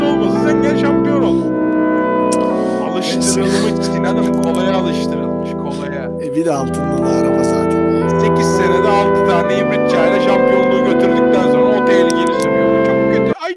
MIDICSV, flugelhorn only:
0, 0, Header, 1, 2, 480
1, 0, Start_track
1, 0, Key_signature, 1, "minor"
1, 0, Tempo, 991736
1, 423, Tempo, 1065719
1, 903, Tempo, 1176471
1, 1378, Time_signature, 6, 3, 24, 8
1, 1863, Tempo, 1119403
1, 2823, Tempo, 985222
1, 3783, Tempo, 937500
1, 4743, Tempo, 974026
1, 6198, End_track
2, 0, Start_track
2, 0, Title_t, "Flugelhorn"
2, 0, Program_c, 0, 56
2, 0, Note_on_c, 0, 67, 105
2, 175, Note_on_c, 0, 69, 89
2, 182, Note_off_c, 0, 67, 0
2, 523, Note_off_c, 0, 69, 0
2, 646, Note_on_c, 0, 71, 97
2, 1135, Note_on_c, 0, 66, 80
2, 1141, Note_off_c, 0, 71, 0
2, 1378, Note_off_c, 0, 66, 0
2, 1381, Note_on_c, 0, 64, 80
2, 2580, Note_off_c, 0, 64, 0
2, 2829, Note_on_c, 0, 67, 91
2, 3063, Note_on_c, 0, 69, 102
2, 3071, Note_off_c, 0, 67, 0
2, 3548, Note_on_c, 0, 71, 109
2, 3555, Note_off_c, 0, 69, 0
2, 4258, Note_off_c, 0, 71, 0
2, 4261, Note_on_c, 0, 74, 118
2, 4504, Note_on_c, 0, 72, 119
2, 4512, Note_off_c, 0, 74, 0
2, 4986, Note_on_c, 0, 71, 109
2, 4994, Note_off_c, 0, 72, 0
2, 5704, Note_on_c, 0, 72, 125
2, 5711, Note_off_c, 0, 71, 0
2, 6183, Note_off_c, 0, 72, 0
2, 6198, End_track
0, 0, End_of_file